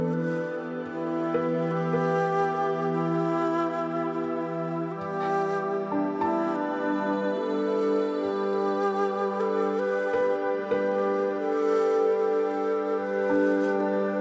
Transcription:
0.00 4.96 E3 medium
0.00 7.05 B3 medium
0.00 0.80 D4 soft
0.00 6.59 G4 medium
0.00 0.15 A4 loud
0.00 0.84 D5 medium
0.00 7.79 E5 medium
0.13 0.67 B4 loud
0.91 1.73 E4 medium
1.34 1.92 B4 medium
1.71 2.91 G4 loud
1.93 4.20 B4 medium
2.92 4.10 E4 loud
4.12 4.93 E4 medium
4.91 5.89 G4 loud
4.96 14.21 G3 medium
4.96 14.21 G4 medium
5.25 14.21 D4 medium
5.48 12.24 B4 medium
5.92 8.21 D4 soft
6.17 6.57 E4 medium
6.21 8.50 A5 medium
6.55 7.39 D4 medium
7.38 8.20 A4 medium
8.02 14.21 G5 medium
8.21 9.42 G4 loud
9.40 9.81 A4 medium
9.79 10.34 B4 loud
10.13 10.70 B4 medium
10.62 11.37 G4 medium
10.71 12.96 B4 medium
11.40 12.16 A4 loud
11.99 14.21 A4 medium
12.17 13.00 A4 medium
12.98 13.82 B4 loud
13.29 14.21 D4 soft
13.80 14.21 D4 medium

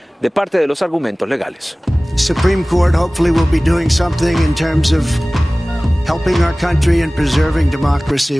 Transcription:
1.87 1.97 A#1 medium
1.87 8.11 G#4 medium
1.87 8.11 D5 medium
1.87 8.11 A#5 medium
1.87 kick loud
2.13 2.22 A#1 medium
2.37 kick loud
2.37 clap loud
2.76 2.88 D2 medium
2.87 2.96 G#1 medium
2.87 kick loud
3.26 3.33 A#1 medium
3.36 kick loud
3.36 clap loud
3.50 3.63 A#1 medium
3.61 3.70 F2 medium
3.86 3.95 A#1 medium
3.86 kick loud
4.11 4.20 A#1 medium
4.11 clap medium
4.35 kick loud
4.35 clap loud
4.74 4.81 D2 medium
4.85 kick loud
4.99 5.06 A#2 medium
5.10 5.19 A#1 medium
5.24 5.31 A#1 medium
5.34 kick loud
5.34 clap loud
5.48 5.78 A#1 loud
5.84 5.93 A#1 medium
5.84 kick loud
6.09 6.18 A#1 medium
6.34 kick loud
6.34 clap loud
6.72 6.85 D2 loud
6.83 6.93 G#1 medium
6.83 kick loud
7.21 7.29 A#1 medium
7.33 kick loud
7.33 clap loud
7.46 7.59 A#1 medium
7.57 7.67 F2 medium
7.82 7.92 A#1 medium
7.82 kick loud
8.07 8.11 A#1 medium
8.07 kick medium
8.07 clap medium

